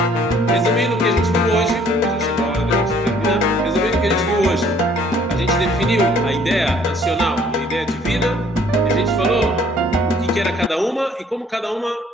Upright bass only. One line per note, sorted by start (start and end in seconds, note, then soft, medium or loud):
0.00 0.27 A#2 loud
0.30 1.11 A#2 loud
1.16 1.65 F2 loud
1.68 2.49 D#2 medium
2.54 2.87 A#1 loud
2.89 3.05 A1 medium
3.07 3.87 G#1 loud
3.93 4.41 D#2 loud
4.44 5.25 F2 medium
5.31 5.63 C2 loud
5.65 5.81 C2 medium
5.82 6.62 A#1 loud
6.68 7.16 F2 loud
7.19 7.99 D#2 medium
8.05 8.53 A#1 loud
8.57 9.37 G#1 loud
9.42 9.90 D#2 loud
9.93 10.66 F2 medium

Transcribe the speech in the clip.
Resumindo o que a gente viu hoje, porque já chegou a hora da gente terminar. Resumindo o que a gente viu hoje, a gente definiu a ideia nacional e a ideia divina, e a gente falou o que, que era cada uma e como cada uma,